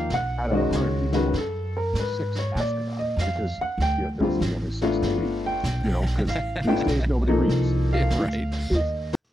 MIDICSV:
0, 0, Header, 1, 5, 480
1, 0, Start_track
1, 0, Tempo, 615385
1, 75, Time_signature, 4, 2, 24, 8
1, 7139, End_track
2, 0, Start_track
2, 0, Title_t, "Upright piano"
2, 0, Program_c, 0, 0
2, 0, Note_on_c, 0, 58, 52
2, 0, Note_on_c, 0, 63, 49
2, 0, Note_on_c, 0, 67, 68
2, 0, Note_on_c, 0, 77, 78
2, 79, Note_off_c, 0, 58, 0
2, 83, Note_off_c, 0, 63, 0
2, 83, Note_off_c, 0, 77, 0
2, 88, Note_off_c, 0, 67, 0
2, 109, Note_on_c, 0, 78, 99
2, 394, Note_on_c, 0, 74, 53
2, 401, Note_on_c, 0, 51, 66
2, 401, Note_on_c, 0, 56, 65
2, 403, Note_off_c, 0, 78, 0
2, 407, Note_on_c, 0, 61, 56
2, 410, Note_off_c, 0, 74, 0
2, 413, Note_on_c, 0, 66, 74
2, 432, Note_on_c, 0, 75, 80
2, 569, Note_off_c, 0, 75, 0
2, 585, Note_on_c, 0, 73, 71
2, 846, Note_off_c, 0, 51, 0
2, 846, Note_off_c, 0, 56, 0
2, 849, Note_off_c, 0, 61, 0
2, 852, Note_off_c, 0, 66, 0
2, 877, Note_on_c, 0, 51, 69
2, 881, Note_off_c, 0, 73, 0
2, 882, Note_on_c, 0, 56, 60
2, 888, Note_on_c, 0, 61, 62
2, 889, Note_on_c, 0, 66, 70
2, 895, Note_on_c, 0, 71, 79
2, 1020, Note_off_c, 0, 51, 0
2, 1023, Note_off_c, 0, 56, 0
2, 1025, Note_off_c, 0, 61, 0
2, 1026, Note_off_c, 0, 66, 0
2, 1040, Note_off_c, 0, 71, 0
2, 1073, Note_on_c, 0, 69, 71
2, 1365, Note_off_c, 0, 69, 0
2, 1378, Note_on_c, 0, 70, 71
2, 1522, Note_off_c, 0, 70, 0
2, 1558, Note_on_c, 0, 71, 70
2, 1847, Note_off_c, 0, 71, 0
2, 1861, Note_on_c, 0, 73, 70
2, 2003, Note_off_c, 0, 73, 0
2, 2027, Note_on_c, 0, 74, 74
2, 2322, Note_off_c, 0, 74, 0
2, 2332, Note_on_c, 0, 75, 77
2, 2479, Note_off_c, 0, 75, 0
2, 2499, Note_on_c, 0, 77, 75
2, 2798, Note_off_c, 0, 77, 0
2, 2819, Note_on_c, 0, 78, 87
2, 2962, Note_off_c, 0, 78, 0
2, 2979, Note_on_c, 0, 79, 84
2, 3164, Note_off_c, 0, 79, 0
2, 3278, Note_on_c, 0, 50, 57
2, 3281, Note_on_c, 0, 55, 59
2, 3288, Note_on_c, 0, 60, 51
2, 3291, Note_on_c, 0, 65, 64
2, 3421, Note_off_c, 0, 50, 0
2, 3422, Note_off_c, 0, 55, 0
2, 3425, Note_off_c, 0, 60, 0
2, 3427, Note_off_c, 0, 65, 0
2, 3759, Note_on_c, 0, 57, 75
2, 3764, Note_on_c, 0, 59, 62
2, 3769, Note_on_c, 0, 62, 63
2, 3771, Note_on_c, 0, 65, 81
2, 4261, Note_on_c, 0, 79, 80
2, 4365, Note_off_c, 0, 57, 0
2, 4368, Note_off_c, 0, 59, 0
2, 4370, Note_off_c, 0, 62, 0
2, 4371, Note_off_c, 0, 65, 0
2, 4857, Note_off_c, 0, 79, 0
2, 4906, Note_on_c, 0, 77, 77
2, 5202, Note_off_c, 0, 77, 0
2, 5206, Note_on_c, 0, 57, 70
2, 5206, Note_on_c, 0, 59, 65
2, 5211, Note_on_c, 0, 62, 62
2, 5215, Note_on_c, 0, 79, 90
2, 5216, Note_on_c, 0, 65, 83
2, 5345, Note_off_c, 0, 57, 0
2, 5345, Note_off_c, 0, 59, 0
2, 5347, Note_off_c, 0, 62, 0
2, 5350, Note_off_c, 0, 65, 0
2, 5361, Note_off_c, 0, 79, 0
2, 5676, Note_on_c, 0, 53, 70
2, 5680, Note_on_c, 0, 58, 65
2, 5685, Note_on_c, 0, 63, 65
2, 5689, Note_on_c, 0, 69, 78
2, 6183, Note_on_c, 0, 77, 81
2, 6284, Note_off_c, 0, 53, 0
2, 6286, Note_off_c, 0, 58, 0
2, 6289, Note_off_c, 0, 63, 0
2, 6291, Note_off_c, 0, 69, 0
2, 6779, Note_off_c, 0, 77, 0
2, 6827, Note_on_c, 0, 75, 75
2, 7123, Note_off_c, 0, 75, 0
2, 7139, End_track
3, 0, Start_track
3, 0, Title_t, "Upright bass"
3, 0, Program_c, 1, 32
3, 80, Note_on_c, 1, 35, 77
3, 543, Note_off_c, 1, 35, 0
3, 553, Note_on_c, 1, 37, 87
3, 1019, Note_off_c, 1, 37, 0
3, 1037, Note_on_c, 1, 42, 80
3, 1501, Note_off_c, 1, 42, 0
3, 1509, Note_on_c, 1, 44, 77
3, 1978, Note_off_c, 1, 44, 0
3, 1990, Note_on_c, 1, 46, 78
3, 2458, Note_off_c, 1, 46, 0
3, 2469, Note_on_c, 1, 41, 85
3, 2769, Note_off_c, 1, 41, 0
3, 2946, Note_on_c, 1, 38, 84
3, 3416, Note_off_c, 1, 38, 0
3, 3435, Note_on_c, 1, 33, 83
3, 3901, Note_off_c, 1, 33, 0
3, 3915, Note_on_c, 1, 31, 80
3, 4381, Note_off_c, 1, 31, 0
3, 4396, Note_on_c, 1, 35, 86
3, 4861, Note_off_c, 1, 35, 0
3, 4876, Note_on_c, 1, 33, 80
3, 5342, Note_off_c, 1, 33, 0
3, 5356, Note_on_c, 1, 35, 86
3, 5822, Note_off_c, 1, 35, 0
3, 5830, Note_on_c, 1, 36, 81
3, 6299, Note_off_c, 1, 36, 0
3, 6321, Note_on_c, 1, 38, 87
3, 6784, Note_off_c, 1, 38, 0
3, 6794, Note_on_c, 1, 39, 88
3, 7139, Note_off_c, 1, 39, 0
3, 7139, End_track
4, 0, Start_track
4, 0, Title_t, "Muted upright bass strokes"
4, 2790, Note_on_c, 9, 29, 37
4, 2868, Note_off_c, 9, 29, 0
4, 7139, End_track
5, 0, Start_track
5, 0, Title_t, "Drums"
5, 78, Note_on_c, 9, 25, 45
5, 78, Note_on_c, 9, 38, 44
5, 156, Note_off_c, 9, 38, 0
5, 564, Note_on_c, 9, 38, 64
5, 566, Note_on_c, 9, 44, 67
5, 642, Note_off_c, 9, 38, 0
5, 644, Note_off_c, 9, 44, 0
5, 880, Note_on_c, 9, 38, 36
5, 958, Note_off_c, 9, 38, 0
5, 1043, Note_off_c, 9, 25, 0
5, 1043, Note_on_c, 9, 25, 43
5, 1043, Note_on_c, 9, 38, 45
5, 1121, Note_off_c, 9, 38, 0
5, 1522, Note_on_c, 9, 38, 55
5, 1523, Note_on_c, 9, 44, 53
5, 1600, Note_off_c, 9, 38, 0
5, 1601, Note_off_c, 9, 44, 0
5, 1836, Note_on_c, 9, 38, 40
5, 1914, Note_off_c, 9, 38, 0
5, 2002, Note_off_c, 9, 25, 0
5, 2002, Note_on_c, 9, 25, 51
5, 2002, Note_on_c, 9, 38, 42
5, 2080, Note_off_c, 9, 38, 0
5, 2485, Note_on_c, 9, 38, 60
5, 2486, Note_on_c, 9, 44, 54
5, 2563, Note_off_c, 9, 38, 0
5, 2564, Note_off_c, 9, 44, 0
5, 2965, Note_off_c, 9, 25, 0
5, 2965, Note_on_c, 9, 25, 41
5, 2965, Note_on_c, 9, 38, 40
5, 3043, Note_off_c, 9, 38, 0
5, 3280, Note_on_c, 9, 36, 54
5, 3358, Note_off_c, 9, 36, 0
5, 3443, Note_on_c, 9, 38, 61
5, 3444, Note_on_c, 9, 44, 48
5, 3521, Note_off_c, 9, 38, 0
5, 3522, Note_off_c, 9, 44, 0
5, 3756, Note_on_c, 9, 38, 37
5, 3834, Note_off_c, 9, 38, 0
5, 3919, Note_off_c, 9, 25, 0
5, 3919, Note_on_c, 9, 25, 48
5, 3919, Note_on_c, 9, 38, 42
5, 3997, Note_off_c, 9, 38, 0
5, 4400, Note_on_c, 9, 38, 61
5, 4402, Note_on_c, 9, 44, 64
5, 4478, Note_off_c, 9, 38, 0
5, 4480, Note_off_c, 9, 44, 0
5, 4730, Note_on_c, 9, 38, 38
5, 4808, Note_off_c, 9, 38, 0
5, 4891, Note_off_c, 9, 25, 0
5, 4891, Note_on_c, 9, 25, 43
5, 4891, Note_on_c, 9, 38, 44
5, 4969, Note_off_c, 9, 38, 0
5, 5364, Note_on_c, 9, 38, 57
5, 5365, Note_on_c, 9, 44, 57
5, 5442, Note_off_c, 9, 38, 0
5, 5443, Note_off_c, 9, 44, 0
5, 5844, Note_off_c, 9, 25, 0
5, 5844, Note_on_c, 9, 25, 46
5, 5844, Note_on_c, 9, 38, 42
5, 5922, Note_off_c, 9, 38, 0
5, 6321, Note_on_c, 9, 38, 63
5, 6323, Note_on_c, 9, 44, 61
5, 6399, Note_off_c, 9, 38, 0
5, 6401, Note_off_c, 9, 44, 0
5, 6643, Note_on_c, 9, 38, 37
5, 6721, Note_off_c, 9, 38, 0
5, 6807, Note_off_c, 9, 25, 0
5, 6807, Note_on_c, 9, 25, 55
5, 6807, Note_on_c, 9, 38, 40
5, 6885, Note_off_c, 9, 38, 0
5, 7139, Note_off_c, 9, 25, 0
5, 7139, End_track
0, 0, End_of_file